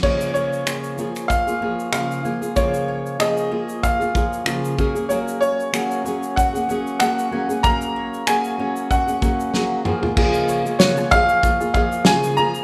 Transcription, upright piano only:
X:1
M:4/4
L:1/8
Q:"Swing 16ths" 1/4=95
K:Db
V:1 name="Upright piano"
d d3 f2 f2 | d2 e2 f3 z | d d3 g2 g2 | b2 a2 g3 z |
z2 d f2 f a b |]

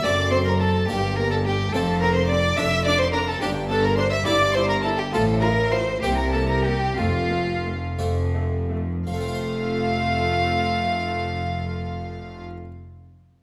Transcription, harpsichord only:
X:1
M:6/8
L:1/8
Q:3/8=65
K:F
V:1 name="Harpsichord"
[^F,,A,CD]3 [G,,B,D]3 | [F,,A,CF]3 [F,,A,DA]3 | [G,,B,DG]3 [G,,B,EG]3 | [A,,CF]3 [C,B,CE]3 |
F,,3 [F,,A,CF]3 | [F,A,CFc]6- | [F,A,CFc]6 |]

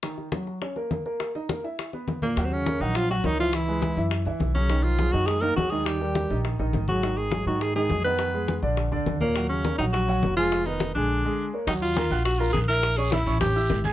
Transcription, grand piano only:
X:1
M:4/4
L:1/8
Q:1/4=206
K:Ebm
V:1 name="Grand piano"
[E,E]2 [G,G]2 [Dd] [B,B]2 [B,B]- | [B,B] [Ee] [B,B] [_F_f]2 [=B,=B]2 [_B,_B] | [G,Gg]2 [B,Bd] [G,Gg]2 [G,Gg] [B,Bd] [_F,_F_f]- | [_F,_F_f] [A,Ac]2 [F,Ff]2 [F,Ff]2 [G,GA] |
[^D,^D^d]2 [^F,^F^G] [D,Dd]2 [D,Dd] [F,G] [D,Dd]- | [^D,^D^d] [=G,=GB]2 [E,Ee]2 [E,Ee]2 [_G,_GA] | [E,Ee]2 [G,GA] [E,Ee]2 [E,Ee] [G,GA] [E,Ee]- | [E,Ee] [A,Ac]2 [=D,=D=d]2 [D,Dd]2 [B,B_d] |
[G,Gg]2 [B,Bd] [G,Gg]2 [G,Gg] [B,Bd] [A,Aa]- | [A,Aa] [Cce]2 [A,Aa]2 [A,Aa]2 [B,Bd] | [G,Gg]2 [B,Bb] [Ggg']2 [B,Bb]2 [_F_f_f']- | [_F_f_f'] [Ddd'] [Fff'] [Ddd']2 [=E=e=e']2 [Aaa'] |]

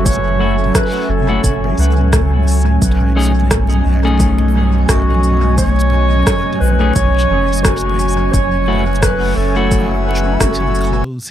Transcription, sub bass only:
X:1
M:4/4
L:1/8
Q:"Swing 16ths" 1/4=87
K:F#dor
V:1 name="Sub bass" clef=bass
F,,,2 z F,,, F,,, C,,3 | B,,,3 B,,,3 B,,,2- | B,,,2 z B,,, B,,, F,,,3 | F,,,3 F,,,3 F,,,2 |]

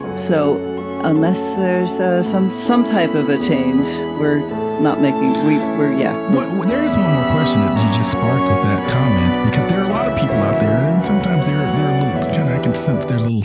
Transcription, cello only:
X:1
M:6/8
L:1/8
Q:3/8=54
K:A
V:1 name="Cello"
F,2 C A,3 | B,6 | A,3 E, z2 | [K:Bm] B,3 ^A, C2 |
B,2 F, E,3 | F,3 E,2 D, |]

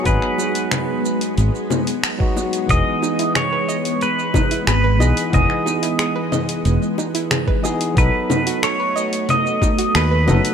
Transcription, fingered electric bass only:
X:1
M:4/4
L:1/8
Q:1/4=91
K:E
V:1 name="Fingered electric bass" clef=bass
G,,, z3 G,,, z3 | E,,, z4 z G,,, B,,, | E,,, z3 E,,, z3 | B,,, z4 z D,, F,,, |]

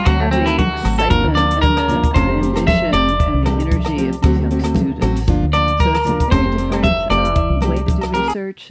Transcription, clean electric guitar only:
X:1
M:4/4
L:1/16
Q:"Swing 16ths" 1/4=115
K:F
V:1 name="Clean electric guitar"
^F A, C E F3 A B2 d2 B4 | c4 e2 d4 z6 | z8 z2 d2 B4 | c4 e2 d4 z4 B _A |]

